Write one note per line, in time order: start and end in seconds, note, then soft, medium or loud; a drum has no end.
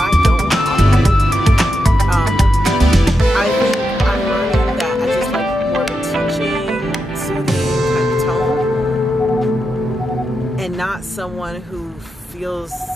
0.00 0.76 D3 medium
0.00 0.76 C4 medium
0.00 0.76 F4 medium
0.00 0.47 D6 loud
0.12 0.22 E2 medium
0.12 closed hi-hat medium
0.25 0.33 A3 medium
0.25 kick loud
0.25 closed hi-hat medium
0.39 0.49 D2 medium
0.39 0.46 G3 medium
0.39 closed hi-hat medium
0.51 0.60 A3 medium
0.51 0.61 C4 medium
0.51 0.61 F4 medium
0.51 0.62 A4 medium
0.51 0.62 D5 medium
0.51 1.01 E6 loud
0.51 snare medium
0.51 clap medium
0.51 clap loud
0.51 closed hi-hat medium
0.66 0.78 C4 medium
0.66 0.78 F4 medium
0.66 0.79 A4 medium
0.66 0.78 D5 medium
0.66 closed hi-hat soft
0.78 0.99 G1 loud
0.78 3.17 G3 medium
0.78 1.65 B3 medium
0.78 1.65 E4 medium
0.78 3.17 E4 medium
0.78 1.65 G4 medium
0.78 3.17 B4 medium
0.78 1.65 D5 medium
0.78 muted clean electric guitar stroke soft
0.78 closed hi-hat medium
0.92 1.00 B3 medium
0.92 closed hi-hat medium
1.05 1.25 G1 loud
1.05 1.13 G3 loud
1.05 1.33 E6 loud
1.05 kick loud
1.05 closed hi-hat loud
1.20 closed hi-hat medium
1.32 1.87 D6 loud
1.32 muted clean electric guitar stroke soft
1.32 closed hi-hat medium
1.46 1.56 G2 loud
1.46 1.53 A3 medium
1.46 kick loud
1.46 closed hi-hat medium
1.59 muted clean electric guitar stroke soft
1.59 snare medium
1.59 clap medium
1.59 clap loud
1.59 closed hi-hat medium
1.73 closed hi-hat medium
1.85 2.16 G1 medium
1.85 1.93 A3 medium
1.85 2.12 B5 loud
1.85 kick loud
1.85 closed hi-hat medium
2.00 2.07 G3 medium
2.00 closed hi-hat medium
2.12 2.89 B5 loud
2.12 muted clean electric guitar stroke soft
2.12 closed hi-hat medium
2.26 2.33 A3 medium
2.26 closed hi-hat medium
2.39 2.59 G1 medium
2.39 2.47 G3 medium
2.39 kick loud
2.39 closed hi-hat medium
2.54 closed hi-hat medium
2.66 2.74 B3 medium
2.66 2.76 B3 medium
2.66 2.76 E4 medium
2.66 2.76 G4 medium
2.66 2.76 D5 medium
2.66 snare medium
2.66 clap medium
2.66 closed hi-hat medium
2.80 2.90 D2 medium
2.80 3.08 B3 loud
2.80 3.08 E4 medium
2.80 3.08 G4 medium
2.80 3.08 D5 loud
2.80 closed hi-hat soft
2.93 3.04 F1 medium
2.93 muted clean electric guitar stroke soft
2.93 snare medium
2.93 closed hi-hat medium
3.07 3.16 E1 medium
3.07 3.14 D4 medium
3.07 snare loud
3.07 closed hi-hat medium
3.19 3.29 A3 medium
3.19 3.27 A3 medium
3.19 5.32 A3 medium
3.19 3.29 C4 medium
3.19 5.32 C4 medium
3.19 3.37 A4 loud
3.19 5.32 A4 medium
3.19 3.42 B4 loud
3.19 3.29 B4 medium
3.19 kick loud
3.19 downlifter medium
3.33 3.79 A3 medium
3.33 3.80 C4 medium
3.33 3.80 C5 medium
3.40 3.48 D5 medium
3.46 3.64 E4 medium
3.46 4.01 C5 loud
3.46 muted clean electric guitar stroke soft
3.61 3.68 C4 medium
3.73 3.91 G4 medium
3.73 finger snap loud
3.73 muted clean electric guitar stroke soft
4.00 4.74 A3 medium
4.00 4.08 B3 medium
4.00 4.74 C4 medium
4.00 4.09 A4 medium
4.00 4.75 B4 medium
4.00 4.55 D5 loud
4.00 kick loud
4.14 4.21 B3 medium
4.27 4.44 B4 medium
4.27 muted clean electric guitar stroke soft
4.54 4.61 A3 medium
4.54 4.63 A4 medium
4.54 4.81 C5 loud
4.54 kick medium
4.68 4.75 G3 medium
4.80 4.88 A3 medium
4.80 4.89 A4 medium
4.80 5.09 B4 medium
4.80 finger snap loud
5.07 5.34 A3 medium
5.07 5.34 C4 medium
5.07 5.16 A4 medium
5.07 5.35 C5 medium
5.07 5.34 C5 medium
5.07 muted clean electric guitar stroke soft
5.21 5.28 B3 medium
5.34 7.46 E2 medium
5.34 7.46 D3 medium
5.34 5.42 E4 medium
5.34 7.46 G4 medium
5.34 5.51 G4 loud
5.34 6.95 D5 loud
5.61 muted clean electric guitar stroke soft
5.75 5.82 G4 medium
5.75 5.83 G4 medium
5.87 6.53 E3 medium
5.87 6.53 D4 medium
5.87 6.53 G4 medium
5.87 6.05 A4 medium
5.87 finger snap loud
5.87 muted clean electric guitar stroke soft
6.14 6.22 E4 medium
6.14 6.23 B4 medium
6.28 6.35 E4 medium
6.41 6.59 D5 medium
6.41 muted clean electric guitar stroke soft
6.55 6.62 D4 medium
6.68 6.76 A3 medium
6.68 6.77 B4 medium
6.82 7.00 E3 medium
6.82 7.00 D4 medium
6.82 7.00 G4 medium
6.94 7.02 B3 medium
6.94 finger snap loud
7.09 7.36 E3 medium
7.09 7.36 D4 medium
7.09 7.37 G4 medium
7.21 muted clean electric guitar stroke soft
7.36 7.43 D4 medium
7.48 10.56 B2 medium
7.48 10.56 C3 medium
7.48 10.56 E3 medium
7.48 10.56 A3 medium
7.48 7.64 C4 medium
7.48 10.56 A4 medium
7.48 10.56 A4 loud
7.48 9.05 C5 medium
7.48 snare medium
7.48 floor tom loud
7.48 crash medium